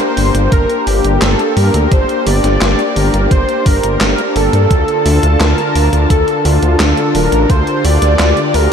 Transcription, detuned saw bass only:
0.17 G1
0.34 G1
0.52 G1
0.87 G1
1.04 G1
1.22 G1
1.57 G2
1.74 D2
1.92 G1
2.26 G1
2.44 G1
2.61 G1
2.96 G1
3.14 G1
3.31 G1
3.66 G1
3.83 G1
4.01 G1
4.36 G1
4.53 G2
4.71 D2
5.05 D2
5.23 D2
5.40 D2
5.75 D2
5.93 D2
6.10 D2
6.45 D2
6.62 D2
6.80 D2
7.15 D1
7.32 A1
7.50 D2
7.84 D2
8.02 D2
8.19 D2
8.54 D2

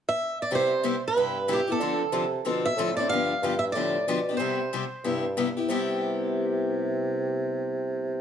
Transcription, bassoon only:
0.51 C3
1.15 G2
1.79 D3
2.12 C3
2.45 B2
2.76 A2
3.09 G2
3.42 G2
3.74 A2
4.07 B2
4.40 C3
5.04 G2
5.68 C3

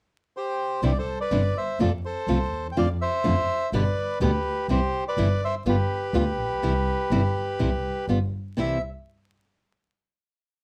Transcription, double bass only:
0.83 C2
1.31 G1
1.80 F2
2.27 C2
2.52 D#2
2.76 F2
3.25 F2
3.73 G1
4.21 D2
4.69 C2
5.17 G1
5.66 G1
6.14 D2
6.39 A#1
6.62 C2
7.11 G1
7.59 C2
8.08 G1
8.58 C2

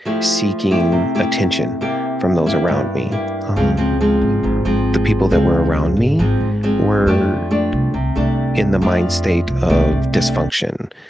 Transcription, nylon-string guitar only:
0.05 F3 A3 E4 G4
0.71 A3 E4 G4
0.92 C3
1.15 A3 E4 G4
1.81 C3 A#3 E4 G4
2.46 A#3 E4 G4
2.68 G2
3.11 A#3 E4 G4
3.56 C#3 F3 G#3 C4
3.77 F3 G#3 C4
4.01 F3 G#3 C4
4.44 G#2
4.65 F3 G#3 C4
5.31 C#3 F3 G#3 C4
6.19 G#2 F3 G#3 C4
6.63 F3 G#3 C4
7.07 F3 A3 D4 G4
7.51 A3 D4 G4
7.94 C3
8.16 A3 D4 G4
8.81 F3 A3 D4 G4
9.69 C3 A3 D4 G4
10.13 A3 D4 G4

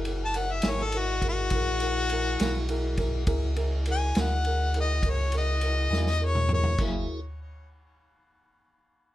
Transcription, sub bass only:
Already playing: F#1
0.65 G#1
1.52 A#1
2.40 B1
3.27 C#2
4.16 D2
5.03 C#2
5.90 E2
6.79 F#1

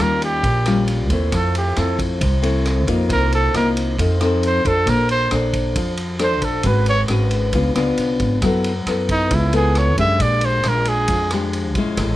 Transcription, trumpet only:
0.02 A#4
0.25 G4
1.35 A4
1.57 G4
1.79 A4
3.12 A#4
3.35 A4
3.57 A#4
4.47 C5
4.67 A4
4.89 A#4
5.11 C5
6.23 C5
6.44 A4
6.67 B4
6.89 C#5
9.11 D#4
9.34 E4
9.56 G#4
9.78 C#5
10.00 E5
10.22 D5
10.45 C5
10.68 A#4
10.89 G#4

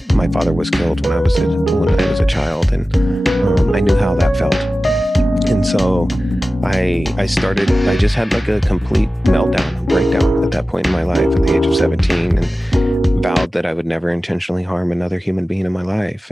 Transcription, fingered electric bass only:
0.10 A#1
0.63 muted fingered electric bass stroke
0.74 C#2
1.37 D#2
2.00 A1
2.52 muted fingered electric bass stroke
2.63 G#1
3.15 muted fingered electric bass stroke
3.26 A#1
3.89 B1
4.52 A1
5.05 muted fingered electric bass stroke
5.15 G#1
5.79 A#1
6.42 B1
7.05 A1
7.68 G#1
8.21 muted fingered electric bass stroke
8.32 B1
8.95 A#1
9.58 B1
10.21 A#1
10.74 muted fingered electric bass stroke
10.85 C#2
11.48 D#2
11.79 E2
12.11 A1
12.74 G#1
13.25 muted fingered electric bass stroke
13.36 A#1

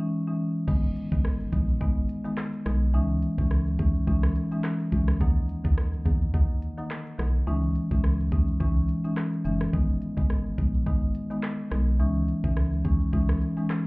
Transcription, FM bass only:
0.68 G#1
1.12 G#1
1.53 A#1
1.81 G#1
2.66 B1
2.94 C#2
3.38 C#2
3.79 D#2
4.07 C#2
4.92 C#2
5.21 D#2
5.65 D#2
6.06 E2
6.34 D#2
7.19 B1
7.47 C#2
7.91 C#2
8.32 D#2
8.60 C#2
9.45 F#1
9.73 G#1
10.17 G#1
10.58 A#1
10.87 G#1
11.71 B1
12.00 C#2
12.44 C#2
12.85 D#2
13.13 C#2

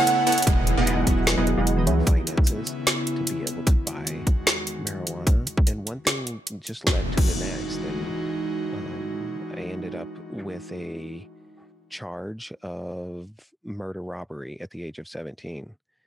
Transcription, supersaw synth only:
Already playing: B3 E4 A4 C#5 F#5
0.27 B3 E4 A4 C#5 F#5
0.47 B3 E4 G#4 D#5 F#5
0.77 B3 E4 G#4 D#5 F#5
1.07 B3 E4 G#4 D#5 F#5
1.38 B3 E4 G#4 D#5 F#5
1.58 B3 E4 G#4 D#5 F#5
1.87 B3 E4 G#4 C#5 E5

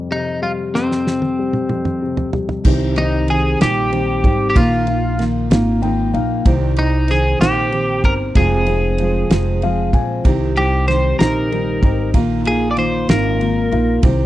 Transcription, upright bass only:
2.65 C2
3.61 A#1
4.24 G#1
4.56 A#1
5.51 G#1
6.14 A#1
6.46 C2
7.40 A#1
8.04 G1
8.35 F1
9.30 F1
9.93 A#1
10.25 C2
11.19 A#1
11.83 G#1
12.14 A#1
13.09 G#1
13.72 A#1
14.03 C2

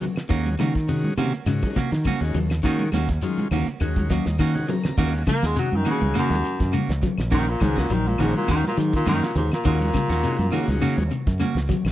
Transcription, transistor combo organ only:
0.30 D#3 G#3 C#4 F#4
0.88 D#3 G#3 C#4 F#4
1.47 D#3 G#3 C#4 F#4
2.21 D#3 G#3 C#4 F#4
2.63 D#3 G#3 C#4 F#4
3.23 D#3 G#3 C#4 F4
3.81 D#3 G#3 C#4 F#4
4.10 D#5
4.39 F#5
4.55 D#3 G#3 C#4 F#4
4.70 A#5
4.97 D#3 G#3 C#4 F#4
5.56 D#3 G#3 C#4 F#4
5.86 D#3 G#3 C#4 F#4
7.32 D#3 G#3 C#4 F#4
7.61 D#3 G#3 C#4 F#4
8.19 D#3 G#3 C#4 F#4
9.07 D#3 G#3 C#4 F#4
9.65 D#3 G#3 C#4 F#4
10.24 D#3 G#3 C#4 F#4
10.54 D#3 G#3 C#4 F#4

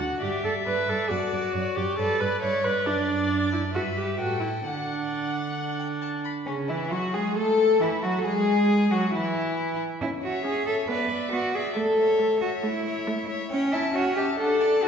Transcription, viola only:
0.00 F#4
0.22 G4
0.44 A4
0.67 B4
0.89 A4
1.10 F#4
1.76 G4
1.98 A4
2.20 B4
2.42 C#5
2.64 B4
2.86 D4
3.53 E4
3.75 F#4
3.97 G4
4.19 F#4
4.40 E4
4.64 D4
6.47 C#3
6.70 E3
6.92 F#3
7.14 G#3
7.37 A3
7.81 E3
8.03 F#3
8.26 G#3
8.92 F#3
9.14 E3
10.01 C#4
10.45 C#4
10.89 B3
11.33 B3
11.76 A3
12.19 A3
12.63 A3
13.07 A3
13.51 C#4
13.94 C#4
14.39 D4
14.83 D4

